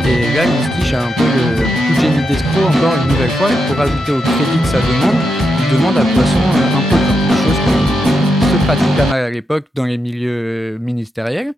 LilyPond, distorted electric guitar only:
\new Staff \with { instrumentName = "Distorted electric guitar" } { \clef bass \time 4/4 \key e \minor \tempo 4 = 158 <e, e>16 e,16 <d d'>4 e,16 e,8 r8. <ais, ais>8 <e, e>16 e,16~ | e,16 <g, g>16 <b, b>8 e,16 e,8 r16 e,16 e,16 <e, e>16 r16 <d d'>16 <e e'>8 e,16 | <e, e>16 e,16 <d d'>4 e,16 e,8 r8. <ais, ais>8 <e, e>16 e,16~ | e,16 <g, g>16 <b, b>8 e,16 e,16 <g, g>8 <e, e>8 <d d'>8 <e e'>16 <b, b>16 <a, a>8 |
<g, d g>8 <g, d g>8 <g, d g>8 <g, d g>8 <g, d g>8 <g, d g>8 <g, d g>8 <g, d g>8 | <g, d g>8 <g, d g>8 <g, d g>8 <g, d g>8 <g, d g>8 <g, d g>8 <g, d g>8 <g, d g>8 | }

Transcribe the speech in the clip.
Et là, Lustige a un peu le coup de génie d'escroc encore une nouvelle fois. Pour ajouter au crédit de sa demande, il demande à Poisson euh, un pot de vin. Chose qui se pratique pas mal à l'époque dans les milieux ministériels.